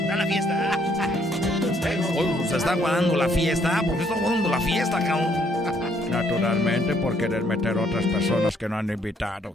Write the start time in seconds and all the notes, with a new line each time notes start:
Already playing: G3 E5
0.03 E3
0.31 G3 G5
0.58 A#3
0.86 G3
1.13 E3 F5
1.41 G3
1.69 E3 E5
1.96 F3
2.23 A3
2.51 F3 D5
2.78 E3 C5
3.05 F3
3.33 E3 E5
3.61 F3
3.88 A#3 A5
4.16 A3
4.43 F3
4.71 A3 G5
4.99 F3
5.26 D4
5.54 A#3
5.81 A3 F5
6.09 F3 E5
6.37 G3 D5
6.64 F3
6.92 D4
7.19 A#3
7.47 G3
7.75 F3 A#4
8.02 G3
8.29 E3 C5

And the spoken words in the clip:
Está la fiesta, Hoy se está guardando la fiesta. ¿Por qué está guardando la fiesta, cabrón? Naturalmente por querer meter otras personas que no han invitado.